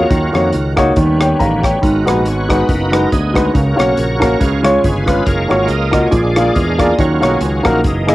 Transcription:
Already playing: A#3 C#4 F#4 A#4
0.10 D#2 D#3 F#3 C#4 D#4 F4, kick, closed hi-hat
0.33 F2 A#3 D#4 F#4 C#5, cross-stick, closed hi-hat
0.52 C#2, closed hi-hat
0.76 A#3 D#4 F#4 C#5, kick, cross-stick, closed hi-hat
0.95 D#2 B2 D#3 G3 B3 C#4 D#4, kick, closed hi-hat
1.20 C#5 G5, cross-stick, closed hi-hat
1.39 A1 F5 A#5, kick, closed hi-hat
1.63 C#5 G5, kick, cross-stick, closed hi-hat
1.82 G#1 G#2 G#3 B3 F#4 A#4, kick, closed hi-hat
2.05 A#1 G#3 D#4 F#4 G#4 B4, cross-stick, closed hi-hat
2.18 A#4
2.26 G#1 F#4 C#5, closed hi-hat
2.49 G#3 D#4 F#4 B4, kick, cross-stick, closed hi-hat
2.60 D#4 F#4 B4
2.68 F#1 A#3 B3 F#4, kick, closed hi-hat
2.91 G#3 D#4 F#4 A#4 B4, cross-stick, closed hi-hat
3.12 D2 B3 D#4 G#4, kick, closed hi-hat
3.34 G#3 D#4 F#4 B4, kick, cross-stick, closed hi-hat
3.45 C#4 F#4 A#4
3.53 C#2 C#3 F#3 A#3 C#4 F#4, kick, closed hi-hat
3.76 B1 A#3 C#4 F#4 A#4 C#5, cross-stick, closed hi-hat
3.97 A#1, closed hi-hat
4.20 A#3 C#4 F#4 A#4, kick, cross-stick, closed hi-hat
4.39 C#2 C#3 F3 G#3 C#4 F4, kick, closed hi-hat
4.63 G#3 C#4 F4 C#5, cross-stick, closed hi-hat
4.84 G1 F4 G#4 B4, kick, closed hi-hat
5.06 G#3 C#4 F4 B4, kick, cross-stick, closed hi-hat
5.25 F#1 F#3 G#3 A#3 F4 A#4 C#5, kick, closed hi-hat
5.49 G#1 A#3 F4 F#4 C#5, cross-stick, closed hi-hat
5.68 C#2 A#4 D#5, closed hi-hat
5.91 A#3 F4 F#4 D#5, kick, cross-stick, closed hi-hat
6.06 C#5
6.11 A#1 A#2 G#3 D4 F4 G#4 D5, kick, closed hi-hat
6.36 A#3 F4 G#4 D5, cross-stick, closed hi-hat
6.55 E2 D4 F4 A#4, kick, closed hi-hat
6.78 A#3 F4 G#4 D5, kick, cross-stick, closed hi-hat
6.93 D#5
6.98 D#2 D#3 F#3 C#4 D#4 F4 F#4 A#4 C#5, kick, closed hi-hat
7.20 B1 A#3 C#4 D#4 F#4 G#4 C#5, cross-stick, closed hi-hat
7.41 C#2, closed hi-hat
7.63 A#1 A#3 D#4 F#4 A#4, kick, cross-stick, closed hi-hat
7.84 F#1 E3 G#3 A#3 D#4, kick, closed hi-hat
8.07 A#3 E4 G#4 D#5, cross-stick, closed hi-hat

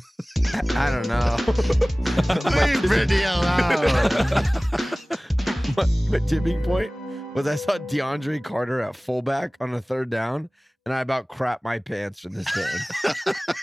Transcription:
0.36 A1 G3 C4 B4, kick, closed hi-hat, cabasa
0.45 snare, cabasa
0.53 closed hi-hat, cabasa
0.62 A1
0.70 snare, closed hi-hat, cabasa
0.79 snare
0.87 G1, closed hi-hat, open hi-hat
1.04 closed hi-hat, cabasa
1.13 A1
1.21 kick, snare, closed hi-hat
1.30 snare, cabasa
1.38 snare, closed hi-hat, cabasa
1.47 B1, snare
1.55 D3 C#4 A4, closed hi-hat, open hi-hat
1.64 snare
1.72 B1, kick, closed hi-hat, cabasa
1.81 snare, closed hi-hat, cabasa
1.89 kick, closed hi-hat, cabasa
1.98 B1
2.06 snare, closed hi-hat, cabasa
2.24 A1, open hi-hat
2.32 closed hi-hat
2.41 closed hi-hat, cabasa
2.49 B1
2.58 kick, closed hi-hat
2.66 closed hi-hat, cabasa
2.75 snare, closed hi-hat, cabasa
2.83 C2, kick, snare
2.92 D#3 D4 A#4, closed hi-hat, open hi-hat
3.00 snare
3.08 C2 A5, kick, closed hi-hat, high conga, cabasa
3.17 snare, cabasa
3.26 closed hi-hat, cabasa
3.35 C2, muted conga
3.43 G5, snare, closed hi-hat, cabasa
3.51 snare, high conga
3.60 A#1, closed hi-hat, open hi-hat
3.69 muted conga
3.77 closed hi-hat, cabasa
3.86 C2
3.94 kick, snare, closed hi-hat, muted conga, high conga
4.03 snare, cabasa
4.11 snare, closed hi-hat, cabasa
4.20 C2, snare
4.28 closed hi-hat, open hi-hat
4.37 snare
4.45 kick, closed hi-hat, cabasa
4.54 snare, cabasa
4.62 kick, closed hi-hat, cabasa
4.79 snare, closed hi-hat, cabasa
4.96 open hi-hat
5.13 closed hi-hat, cabasa
5.30 kick, closed hi-hat
5.39 snare, cabasa
5.47 snare, closed hi-hat, cabasa
5.56 kick
5.64 snare, open hi-hat
5.73 cabasa
5.81 A1 G3 C4 B4, kick, crash

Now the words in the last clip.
I, I don't know. Leave Brittany alone. my, my tipping point was I saw DeAndre Carter at fullback on a third down, and I about crap my pants from this game.